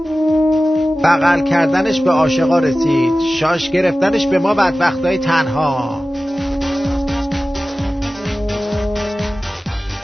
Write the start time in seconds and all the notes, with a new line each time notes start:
0.05 D#4
0.96 C#4
1.86 C4
2.75 E4
3.61 C#4
4.57 C4
5.75 C#4
8.18 G#3